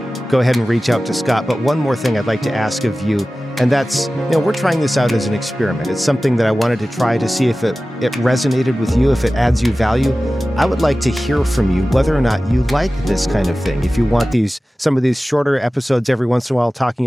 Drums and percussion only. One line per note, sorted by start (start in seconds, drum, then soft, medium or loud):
0.15 closed hi-hat medium
0.53 finger snap loud
0.53 closed hi-hat medium
0.92 closed hi-hat medium
1.29 closed hi-hat medium
1.50 finger snap medium
1.68 closed hi-hat medium
2.05 finger snap loud
2.05 closed hi-hat medium
2.43 closed hi-hat medium
2.81 closed hi-hat medium
3.19 closed hi-hat medium
3.57 finger snap loud
3.57 closed hi-hat medium
3.96 closed hi-hat medium
4.33 closed hi-hat medium
4.54 finger snap medium
4.72 closed hi-hat medium
5.09 finger snap loud
5.09 closed hi-hat medium
5.47 closed hi-hat medium
5.85 closed hi-hat medium
6.23 closed hi-hat medium
6.61 finger snap loud
6.61 closed hi-hat medium
7.00 closed hi-hat medium
7.37 closed hi-hat medium
7.76 closed hi-hat medium
8.13 finger snap loud
8.13 closed hi-hat medium
8.51 closed hi-hat medium
8.89 kick loud
8.89 closed hi-hat medium
9.27 closed hi-hat medium
9.47 kick medium
9.65 finger snap loud
9.65 closed hi-hat medium
10.03 closed hi-hat medium
10.41 closed hi-hat medium
10.62 finger snap medium
10.80 closed hi-hat medium
11.16 finger snap loud
11.16 closed hi-hat medium
11.37 kick medium
11.55 closed hi-hat medium
11.92 kick loud
11.92 closed hi-hat medium
12.30 closed hi-hat medium
12.51 kick medium
12.69 finger snap loud
12.69 closed hi-hat medium
13.07 closed hi-hat medium
13.44 closed hi-hat medium
13.66 finger snap medium
13.82 kick medium
13.82 closed hi-hat medium
14.20 finger snap loud
14.20 closed hi-hat medium